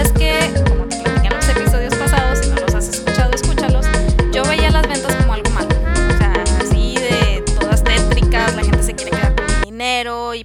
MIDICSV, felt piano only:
0, 0, Header, 1, 2, 480
1, 0, Start_track
1, 0, Key_signature, -4, "minor"
1, 0, Tempo, 504202
1, 632, Time_signature, 4, 2, 24, 8
1, 9175, End_track
2, 0, Start_track
2, 0, Title_t, "Felt piano"
2, 0, Program_c, 0, 0
2, 291, Note_on_c, 0, 61, 75
2, 291, Note_on_c, 0, 70, 91
2, 292, Note_on_c, 0, 56, 83
2, 609, Note_off_c, 0, 56, 0
2, 609, Note_off_c, 0, 61, 0
2, 609, Note_off_c, 0, 70, 0
2, 630, Note_on_c, 0, 61, 75
2, 631, Note_on_c, 0, 56, 82
2, 632, Note_on_c, 0, 70, 92
2, 751, Note_off_c, 0, 56, 0
2, 751, Note_off_c, 0, 61, 0
2, 752, Note_off_c, 0, 70, 0
2, 1006, Note_on_c, 0, 56, 83
2, 1007, Note_on_c, 0, 61, 76
2, 1007, Note_on_c, 0, 70, 92
2, 1064, Note_off_c, 0, 56, 0
2, 1065, Note_off_c, 0, 61, 0
2, 1065, Note_off_c, 0, 70, 0
2, 1483, Note_on_c, 0, 61, 72
2, 1484, Note_on_c, 0, 56, 78
2, 1484, Note_on_c, 0, 70, 84
2, 1804, Note_off_c, 0, 61, 0
2, 1805, Note_off_c, 0, 56, 0
2, 1805, Note_off_c, 0, 70, 0
2, 1829, Note_on_c, 0, 56, 81
2, 1831, Note_on_c, 0, 61, 76
2, 1831, Note_on_c, 0, 70, 91
2, 1950, Note_off_c, 0, 56, 0
2, 1951, Note_off_c, 0, 61, 0
2, 1951, Note_off_c, 0, 70, 0
2, 2206, Note_on_c, 0, 70, 91
2, 2207, Note_on_c, 0, 56, 81
2, 2207, Note_on_c, 0, 61, 74
2, 2526, Note_off_c, 0, 61, 0
2, 2526, Note_off_c, 0, 70, 0
2, 2527, Note_off_c, 0, 56, 0
2, 2546, Note_on_c, 0, 56, 84
2, 2547, Note_on_c, 0, 65, 74
2, 2547, Note_on_c, 0, 75, 86
2, 2669, Note_off_c, 0, 56, 0
2, 2669, Note_off_c, 0, 65, 0
2, 2669, Note_off_c, 0, 75, 0
2, 2922, Note_on_c, 0, 75, 95
2, 2923, Note_on_c, 0, 56, 85
2, 2923, Note_on_c, 0, 65, 76
2, 2982, Note_off_c, 0, 75, 0
2, 2983, Note_off_c, 0, 56, 0
2, 2983, Note_off_c, 0, 65, 0
2, 3406, Note_on_c, 0, 56, 78
2, 3406, Note_on_c, 0, 65, 73
2, 3406, Note_on_c, 0, 75, 83
2, 3726, Note_off_c, 0, 56, 0
2, 3726, Note_off_c, 0, 65, 0
2, 3726, Note_off_c, 0, 75, 0
2, 3749, Note_on_c, 0, 56, 82
2, 3749, Note_on_c, 0, 75, 95
2, 3750, Note_on_c, 0, 65, 73
2, 3870, Note_off_c, 0, 56, 0
2, 3870, Note_off_c, 0, 75, 0
2, 3871, Note_off_c, 0, 65, 0
2, 4126, Note_on_c, 0, 56, 81
2, 4126, Note_on_c, 0, 75, 90
2, 4128, Note_on_c, 0, 65, 74
2, 4446, Note_off_c, 0, 56, 0
2, 4446, Note_off_c, 0, 75, 0
2, 4447, Note_off_c, 0, 65, 0
2, 4470, Note_on_c, 0, 56, 83
2, 4471, Note_on_c, 0, 75, 87
2, 4472, Note_on_c, 0, 65, 73
2, 4591, Note_off_c, 0, 56, 0
2, 4591, Note_off_c, 0, 65, 0
2, 4591, Note_off_c, 0, 75, 0
2, 4845, Note_on_c, 0, 56, 82
2, 4845, Note_on_c, 0, 65, 74
2, 4845, Note_on_c, 0, 75, 90
2, 4904, Note_off_c, 0, 56, 0
2, 4904, Note_off_c, 0, 65, 0
2, 4904, Note_off_c, 0, 75, 0
2, 5325, Note_on_c, 0, 75, 87
2, 5326, Note_on_c, 0, 56, 79
2, 5326, Note_on_c, 0, 65, 71
2, 5645, Note_off_c, 0, 75, 0
2, 5646, Note_off_c, 0, 56, 0
2, 5646, Note_off_c, 0, 65, 0
2, 5669, Note_on_c, 0, 75, 93
2, 5671, Note_on_c, 0, 56, 84
2, 5671, Note_on_c, 0, 65, 79
2, 5790, Note_off_c, 0, 75, 0
2, 5791, Note_off_c, 0, 56, 0
2, 5791, Note_off_c, 0, 65, 0
2, 6046, Note_on_c, 0, 56, 81
2, 6046, Note_on_c, 0, 75, 91
2, 6047, Note_on_c, 0, 65, 77
2, 6366, Note_off_c, 0, 56, 0
2, 6366, Note_off_c, 0, 75, 0
2, 6367, Note_off_c, 0, 65, 0
2, 6389, Note_on_c, 0, 65, 75
2, 6391, Note_on_c, 0, 56, 84
2, 6391, Note_on_c, 0, 75, 89
2, 6510, Note_off_c, 0, 65, 0
2, 6511, Note_off_c, 0, 56, 0
2, 6511, Note_off_c, 0, 75, 0
2, 6764, Note_on_c, 0, 56, 85
2, 6764, Note_on_c, 0, 65, 75
2, 6764, Note_on_c, 0, 75, 94
2, 6823, Note_off_c, 0, 65, 0
2, 6823, Note_off_c, 0, 75, 0
2, 6824, Note_off_c, 0, 56, 0
2, 7244, Note_on_c, 0, 65, 72
2, 7245, Note_on_c, 0, 56, 82
2, 7246, Note_on_c, 0, 75, 86
2, 7565, Note_off_c, 0, 56, 0
2, 7565, Note_off_c, 0, 65, 0
2, 7566, Note_off_c, 0, 75, 0
2, 7588, Note_on_c, 0, 56, 88
2, 7588, Note_on_c, 0, 65, 75
2, 7589, Note_on_c, 0, 75, 95
2, 7710, Note_off_c, 0, 56, 0
2, 7710, Note_off_c, 0, 65, 0
2, 7710, Note_off_c, 0, 75, 0
2, 7964, Note_on_c, 0, 65, 77
2, 7967, Note_on_c, 0, 56, 85
2, 7967, Note_on_c, 0, 75, 94
2, 8285, Note_off_c, 0, 65, 0
2, 8286, Note_off_c, 0, 56, 0
2, 8286, Note_off_c, 0, 75, 0
2, 8309, Note_on_c, 0, 65, 74
2, 8309, Note_on_c, 0, 75, 90
2, 8310, Note_on_c, 0, 56, 81
2, 8430, Note_off_c, 0, 65, 0
2, 8430, Note_off_c, 0, 75, 0
2, 8431, Note_off_c, 0, 56, 0
2, 8683, Note_on_c, 0, 65, 77
2, 8683, Note_on_c, 0, 75, 89
2, 8684, Note_on_c, 0, 56, 81
2, 8743, Note_off_c, 0, 65, 0
2, 8743, Note_off_c, 0, 75, 0
2, 8744, Note_off_c, 0, 56, 0
2, 9175, End_track
0, 0, End_of_file